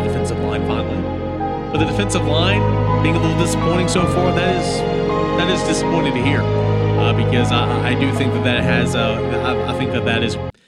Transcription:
Already playing: F1 F2 D#3 G#3 C4 G#4 C5 F5
0.31 F4
0.67 C4 D#4 G#4
1.03 C5
1.40 G#4 A#4 G5
1.76 G#1 G#2 D#3 B3 B4 G#5
2.13 B3
2.51 C#5 A#5
2.86 D#3 B3 G#4 B4 D#5 B5
3.23 B4
3.60 G#4 E5 C#6
3.96 F1 F2 F3 G#3 C4 G#4 A#4 F5 D6
4.33 F3 C4
4.71 D#3 F3
5.09 D#3 C4 D#4 G#4 D#5 C6
5.47 C5
5.83 G#4 D5 A#5
6.21 G#1 G#2 D#3 B3 G#4
6.60 B3 A#4
6.97 B4 G#5
7.36 D#3 B3 C#4 G#4 A#4 F#5
8.16 G#4 E5
8.56 F1 F2 C3 F3 C4 G#4 C5 D#5
8.97 C4
9.38 F4
9.78 G2 C4 F4 G#4
10.18 F2 C5

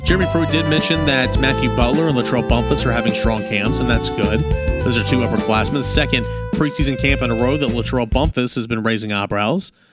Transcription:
Already playing: D2 C5 C6
0.07 D3 C4 F#4 A4 C5 E5, kick, closed hi-hat, low conga
0.20 G1 G4 B4 E5 B5, closed hi-hat, tambourine, high conga
0.38 closed hi-hat, muted conga
0.48 F3 G3 D4 F4 A4 B4 D5, closed hi-hat, high conga
0.65 E4 G4, closed hi-hat
0.77 muted fingered electric bass stroke, snare, tambourine, muted conga, high conga
0.95 F1, muted conga
1.06 C5, open hi-hat, tambourine, high conga
1.23 G1, snare, closed hi-hat
1.34 A1 A3 E4 G4 A4 B4 A5, kick, closed hi-hat, tambourine
1.44 C5
1.52 closed hi-hat, muted conga
1.63 closed hi-hat, tambourine, high conga
1.81 muted fingered electric bass stroke, kick, closed hi-hat
1.93 G4, snare, tambourine
2.09 low conga
2.20 A3 E4 G4 C5, closed hi-hat, tambourine, high conga
2.37 closed hi-hat, low conga
2.50 B1 G4 A4 G5, kick, closed hi-hat, tambourine, muted conga, high conga
2.67 closed hi-hat
2.77 B1 A3 E4 G4 C5, closed hi-hat, tambourine, high conga
2.96 closed hi-hat
3.07 snare, tambourine, muted conga, high conga
3.24 kick, muted conga
3.36 C5, open hi-hat, tambourine, high conga
3.53 snare, closed hi-hat
3.63 A1 C4 D4 F#4 A4 F#5, closed hi-hat, tambourine, muted conga
3.81 closed hi-hat, muted conga
3.93 kick, closed hi-hat, tambourine, high conga
4.11 muted fingered electric bass stroke, closed hi-hat
4.22 D2 A4 A5, snare, tambourine
4.38 closed hi-hat, low conga
4.51 C5, kick, closed hi-hat, tambourine, high conga
4.66 D3 C4 E4 F#4, kick, closed hi-hat, low conga
4.79 G1 G4 B4 G5, closed hi-hat, tambourine, high conga
4.96 G4 B4, muted conga
5.07 G3 D4 F4 B4 D5, closed hi-hat, tambourine, high conga
5.25 E5, closed hi-hat
5.36 A4 B4 D5, muted fingered electric bass stroke, snare, tambourine, muted conga, high conga
5.54 F1 G4 B4, closed hi-hat
5.66 B4, open hi-hat, tambourine, high conga, low conga
5.83 G1, snare, closed hi-hat
5.95 A1, kick, closed hi-hat
6.24 closed hi-hat
6.53 B4, snare, closed hi-hat
6.81 C5, muted fingered electric bass stroke, kick, closed hi-hat
6.99 B1
7.09 A1, kick, closed hi-hat
7.39 G1, closed hi-hat
7.67 G#1, snare, closed hi-hat
7.84 A#1
7.96 closed hi-hat
8.12 F1, kick, snare
8.24 G1, kick, closed hi-hat

